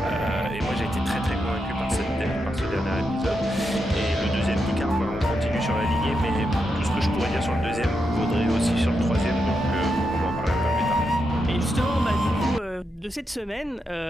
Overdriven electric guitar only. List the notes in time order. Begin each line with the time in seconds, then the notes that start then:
Already playing: A#2 D3 F3 A#3 D4
0.12 F3 A#3 D4
0.29 D3 F3 A#3 D4
0.46 muted overdriven electric guitar stroke
0.61 A#2 D3 F3 A#3 D4
0.95 C3 G3 C4 E4
1.10 G3 C4 E4
1.26 C3 G3 C4 E4
1.75 G3 C4 E4
2.23 C3 G3 C4 E4
2.43 muted overdriven electric guitar stroke
2.60 C3 G3 C4 E4
2.76 G3 C4 E4
2.92 C3 G3 C4 E4
3.09 muted overdriven electric guitar stroke
3.23 C3 G3 C4 E4
3.57 C3 G3 C4 E4
3.71 G3 C4 E4
3.88 C3 G3 C4 E4
5.20 A#2 D3 F3 A#3 D4
6.51 G2 D3 G3 A#3 D4
7.82 A#2 D3 F3 A#3 D4
9.14 C3 G3 C4 E4
10.45 A#2 D3 F3 A#3 D4
11.77 G2 D3 G3 A#3 D4